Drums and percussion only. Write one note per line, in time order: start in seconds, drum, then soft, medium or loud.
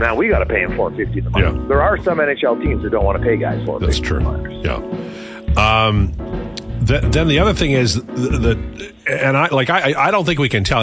0.32 kick medium
0.32 closed hi-hat medium
0.68 snare loud
0.68 closed hi-hat loud
1.04 closed hi-hat medium
1.38 kick loud
1.38 closed hi-hat loud
1.60 closed hi-hat medium
1.73 kick loud
1.73 closed hi-hat medium
2.09 snare loud
2.09 closed hi-hat medium
2.44 snare soft
2.44 closed hi-hat medium
2.66 kick loud
2.81 closed hi-hat loud
3.01 kick medium
3.16 closed hi-hat medium
3.36 closed hi-hat soft
3.50 snare loud
3.50 closed hi-hat loud
3.86 kick medium
3.86 closed hi-hat medium
4.09 closed hi-hat medium
4.21 kick loud
4.21 closed hi-hat loud
4.42 closed hi-hat soft
4.55 closed hi-hat medium
4.91 snare loud
4.91 closed hi-hat medium
5.27 closed hi-hat medium
5.48 kick loud
5.63 closed hi-hat loud
5.97 kick medium
5.97 closed hi-hat medium
6.19 closed hi-hat medium
6.33 snare loud
6.33 closed hi-hat loud
6.68 snare soft
6.68 closed hi-hat medium
7.03 kick loud
7.03 closed hi-hat loud
7.37 kick loud
7.37 closed hi-hat medium
7.74 snare loud
7.74 closed hi-hat loud
8.09 snare soft
8.09 closed hi-hat medium
8.30 kick loud
8.44 kick loud
8.44 crash medium